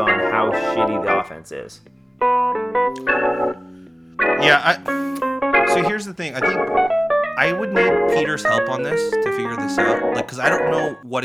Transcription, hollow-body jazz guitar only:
0.07 F#3 F#4
2.21 B3 B4
2.55 A3 A4
2.75 B3 B4
4.88 C#4 C#5
5.22 C4 C5
5.42 C#4 C#5
6.77 F#5
6.90 E5
7.10 D5
7.24 D#5
7.44 C#5
7.58 C5
7.78 A#4
7.91 G#4
8.12 A#4
8.25 C5
8.45 D#5
8.58 C#5
8.79 B4
8.91 A#4
9.12 A4
9.26 G4
9.45 A#3
9.58 C#4
9.78 F4
9.92 F#4
10.12 B3
10.58 B4
10.78 C#5

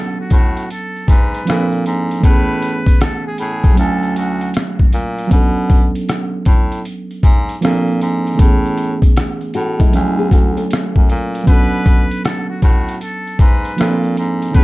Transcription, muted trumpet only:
Already playing: A4
0.21 F#4
0.34 F#4
0.71 A4
1.10 B4
2.25 B4
3.03 A4
3.27 G#4
3.40 G#4
3.78 A4
4.16 F#4
11.48 B4
12.24 A4
12.50 F#4
12.62 F#4
13.02 A4
13.41 B4
14.55 B4

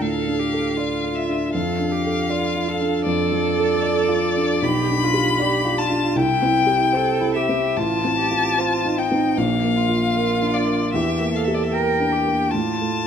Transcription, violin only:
0.01 F5
1.15 E5
1.54 F5
3.06 D5
4.63 B5
5.78 A5
6.16 G5
7.34 E5
7.77 A5
8.98 G5
9.37 F5
10.54 D5
10.93 E5
11.36 F5
11.44 E5
11.54 D5
11.63 E5
11.72 G5
12.51 A5

